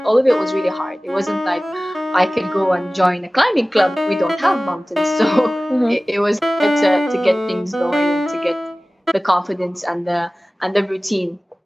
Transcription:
tenor saxophone
0.30 D#4
1.07 C#4
1.27 D#4
1.61 E4
1.74 F#4
1.95 D#4
2.42 D#4
2.63 C#4
3.76 C#4
3.96 D#4
4.29 E4
4.43 C#4
4.96 D#4
6.42 E4
6.60 D4
7.07 B3
7.27 A3
7.73 B3
7.92 D4
8.26 E4
9.08 E4

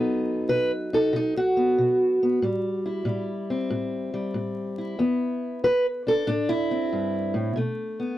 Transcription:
steel-string acoustic guitar
Already playing: B2 F#3 B3 D#4 A4
0.49 B2 B4
0.93 D#4 A4
1.13 B2 D#4
1.37 F#4
1.57 B3
1.78 B2
2.23 B3
2.42 A2 G3
2.86 E4
3.05 A2 G3
3.50 C4
3.70 A2
4.14 G3
4.34 A2
4.78 E4
4.99 E2 B3
5.64 E2 B4
6.07 D4 A4
6.27 A2 D4
6.49 E4
6.71 C4
6.93 G2
7.34 A2
7.56 B2 A3
8.00 B3

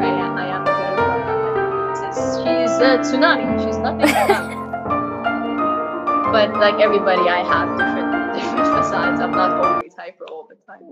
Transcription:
upright piano
Already playing: G1 G2 G4 A#4
0.03 A#4 G5
0.21 D6
0.36 G6
0.52 D6
0.66 D5 A#5
0.83 G5
0.97 C2 A#4
1.14 A#4
1.27 A4 G5
1.43 D#6
1.56 G4 G6
1.71 D#6
1.88 A#5
2.04 G5
2.16 C2 C4
2.33 A#4
2.46 E4 G5
2.65 E6
2.80 D4 G6
2.98 E6
3.13 C4 A#5
3.31 G5
3.43 F2
3.48 F1 A3
3.66 C5
3.84 F5
4.01 F6
4.20 C6
4.37 F6
4.56 C6
4.73 F5
4.85 A#1
4.90 D5 D6
5.10 A#3
5.24 D4 F5 F6
5.44 A#4
5.58 F4 D#5 D#6
5.77 A#4
5.93 F4
6.07 D4 D5 D6
6.24 A#1 C5 C6
6.41 A3
6.54 D#4 D#5 D#6
6.71 A4
6.85 F4 D5 D6
7.02 A4
7.16 F4 C5 C6
7.34 D#4
7.49 A#1 D5 D6
7.66 A#3
7.79 D4 G5 G6
7.97 A#4
8.12 F4 F5 F6
8.28 A#4
8.44 F4
8.57 D4 D#5 D#6
8.72 D2 D5 D6
8.90 A#3
9.03 D4 F5 F6
9.20 A#4
9.33 F4 D#5 D#6
9.48 A#4
9.63 F4 D5 D6

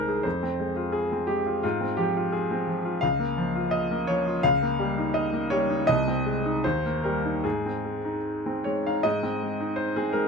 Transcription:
grand piano
Already playing: C2 G#3 D#4 G#4 A#4 C5
0.09 G#4
0.23 F2 C5
0.43 C4
0.60 G#3
0.76 F4
0.92 G#4
1.12 C4
1.27 G#3 G4
1.46 F4
1.63 G#2 F4
1.81 C4
1.97 F3 G4
2.16 F4
2.32 G#4
2.51 C4
2.67 F3
2.85 F4
3.01 C#2 F5
3.20 A#3
3.37 F3
3.56 F4
3.71 D#5
3.91 A#3
4.07 F3 C#5
4.26 F4
4.43 C#2 F5
4.62 A#3
4.79 G3
4.98 D#4
5.14 D#5
5.33 A#3
5.50 G3 C#5
5.70 D#4
5.87 C2 D#5
6.08 C4
6.26 G#3
6.46 D#4
6.64 D#2 C5
6.86 A#3
7.03 G3 A#4
7.25 D#4
7.44 G#2 G#4
7.66 C4
7.85 G#3
8.05 D#4
8.46 C4
8.64 G#3 C#5
8.87 D#4 F5
9.03 G#2 D#5
9.23 C4
9.42 G#3
9.61 D#4
9.76 C5
9.96 C4 G#4
10.13 G#3 A#4

